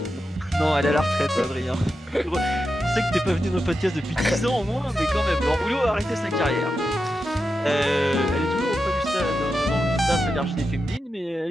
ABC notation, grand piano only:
X:1
M:4/4
L:1/8
Q:"Swing" 1/4=131
K:Dbdor
V:1 name="Grand piano"
z3 [E,A,DGc] z4 | z2 [A,DGc=f]3 z3 | z2 [E,A,DGc] z4 z | z3 [F,B,EAd]3 z2 |
z3 [D,G,CFB]3 z2 | [=G,=B,^C=E=A] z [G,B,CEA] z [G,B,CEA] z3 |]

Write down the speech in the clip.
Non, non, elle est à la retraite, Adrien. On sait que t'es pas venu dans le podcast depuis 10 ans au moins, mais quand même, leur boulot a arrêté sa carrière. Euh, elle est toujours auprès du stade, dans, le staff élargi des féminines, mais elle